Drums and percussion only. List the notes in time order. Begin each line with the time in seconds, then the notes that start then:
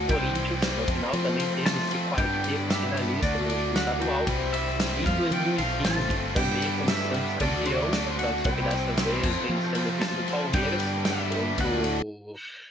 0.09 kick, ride
0.35 ride
0.62 snare, ride
0.88 kick, ride
1.13 ride
1.40 ride
1.66 snare, ride
1.91 ride
2.18 kick, ride
2.44 ride
2.70 snare, ride
2.97 ride
3.23 kick, ride
3.50 ride
3.76 snare, ride
4.02 ride
4.27 kick, ride
4.54 ride
4.80 snare, ride
5.06 kick, ride
5.32 ride
5.58 ride
5.85 snare, ride
6.10 kick, ride
6.36 kick, crash
6.62 ride
6.88 snare, ride
7.14 ride
7.40 kick, ride
7.65 ride
7.93 snare, ride
8.19 ride
8.44 kick, ride
8.71 ride
8.97 snare, ride
9.23 kick, crash
9.75 ride
10.01 snare, ride
10.28 ride
10.53 kick, ride
10.80 ride
11.05 snare, ride
11.32 ride
11.58 kick, ride
11.84 ride